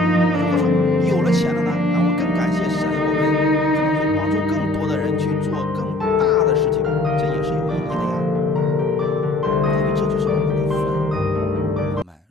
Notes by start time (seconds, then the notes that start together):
Already playing: G2 F3 G3 A#3 D4 D#4 F4
0.15 F3
0.35 D3 D4
0.55 G3 C4
0.80 F3
1.03 D#3
1.26 F3 A#3
1.49 D4
1.70 A#3 D4
1.96 F3
2.18 C2 D#4
2.42 G3
2.66 D#3
2.88 D3
3.12 D#3
3.37 D4
3.58 C4
3.83 D#3
4.07 G2
4.30 G3
4.54 D#3
4.78 D3
5.04 D#3
5.29 D4
5.53 C4 C5 C6
5.78 D#3
6.00 C2 A4 A5
6.21 G3 A#4 A#5
6.45 D#3
6.66 D3
6.84 D#3 F5 F6
7.04 G4 D#5 D#6
7.28 C4
7.50 D#3
7.69 A#1 D5 D6
7.90 A#3 C5 C6
8.13 D3
8.35 C3
8.55 D3 A#4 A#5
8.79 G4
8.99 C4 D5 D6
9.23 D3
9.43 C2 C5 C6
9.63 A3 D#5 D#6
9.87 D#3
10.07 D3
10.27 D#3 D5 D6
10.50 G4
10.70 C4 C5 C6
10.93 D#3
11.11 G2 D#5 D#6
11.35 A3
11.55 D#3
11.76 D3 D5 D6
11.97 C5 C6